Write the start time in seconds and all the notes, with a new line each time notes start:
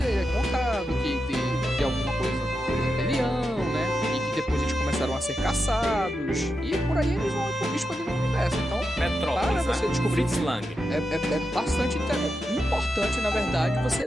Already playing: C3
0.00 C2 G3 B3 E4 G4 B4
0.27 C4 E4 G4 B4, kick
0.43 C3 G3 B3 E4 G4, snare, hi-hat pedal
0.73 snare
0.88 C2 C3 G3 B3 E4 G4 B4, brush sweep
1.33 B1 C3 G3 B3 E4 G4 C5, snare, hi-hat pedal
1.62 C4 E4 G4 C5 E5, snare
1.78 A1 E3 G3 C4 E4 A4 D5, brush sweep
2.07 C5
2.23 E3 G3 C4 E4 A4, snare, hi-hat pedal
2.52 C4 E4 G4 A4
2.68 E1 E3 G3 C4 E4 F4 A4, brush sweep
2.83 A4 C5
2.98 A#4 D5
3.12 E3 G3 C4 E4 G4 A4, snare, hi-hat pedal
3.42 snare
3.57 A1 D3 A3 C4 F#4 A4 C5, brush sweep
3.87 C4 D4 F#4 A4
4.02 D3 A3 C4 F#4 A4, snare, hi-hat pedal
4.32 snare
4.47 D2 D3 A3 C4 F#4 A4 C5, brush sweep
4.92 D3 A3 C4 F#4 A4 D5, snare, hi-hat pedal
5.24 D5
5.37 G1 D3 F3 B3 D4 G4, brush sweep
5.82 D2 D3 F3 B3 D4 G4 A4, snare, hi-hat pedal
5.98 G4
6.13 E4
6.27 C2 D3 F3 B3 D4 G4 A4, brush sweep
6.42 G4
6.58 E4
6.72 B1 D3 F3 B3 D4 G4, snare, hi-hat pedal
7.02 snare
7.17 A1 E3 G3 C4 E4 A4 C5, brush sweep
7.62 E3 G3 C4 E4 A4, snare, hi-hat pedal
7.92 snare
8.07 B1 E3 G3 C4 E4 A4 C5, brush sweep
8.52 C2 E3 G3 C4 E4 A4 D5, snare, hi-hat pedal
8.82 E5, snare
8.97 D2 D3 F3 C4 D4 A4 D5, brush sweep
9.28 C5
9.42 C2 D3 F3 C4 D4 A4, snare, hi-hat pedal
9.72 A3 C4 D4 F4
9.87 B1 D3 F3 C4 D4 A4, brush sweep
10.17 A3 C4 D4 E4
10.31 A1 D3 F3 C4 D4 A4, snare, hi-hat pedal
10.62 snare
10.77 G1 D3 F3 B3 D4 G4 B4, brush sweep
11.23 D3 F3 B3 D4 G4, snare, hi-hat pedal
11.52 G3 B3 D4 F4, snare
11.66 D2 D3 F3 B3 D4 G4 B4, brush sweep
11.98 G3 B3 D4 E4 C5
12.11 D3 F3 B3 D4 G4 D5, snare, hi-hat pedal
12.41 D5, snare
12.57 C2 C3 E3 A3 E4 G4 E5, brush sweep
13.02 C2 C3 E3 A3 E4 G4, snare, hi-hat pedal
13.31 A3 C4 D4 E4 G5
13.46 B1 C3 E3 A3 E4 G4, brush sweep
13.62 D#5
13.76 A3 C4 D4 G4 G5
13.91 A1 C3 E3 A3 E4 G4 E5, snare, hi-hat pedal